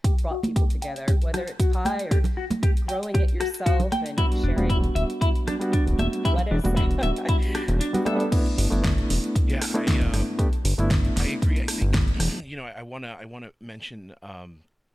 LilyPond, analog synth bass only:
\new Staff \with { instrumentName = "Analog synth bass" } { \clef bass \time 4/4 \key g \major \tempo 4 = 116 r1 | r1 | r8 e,,16 e,,8 r16 d,,16 r4. d,,16 e,,16 r16 | r8 e,,16 e,,8 r16 d,,16 r4 e,,16 r4 |
r8 g,,16 g,,8 r16 e,,16 r4. e,,16 g,,16 r16 | r8 g,,16 g,,8 r16 e,,16 r4 g,,8 r16 e,,16 r16 | }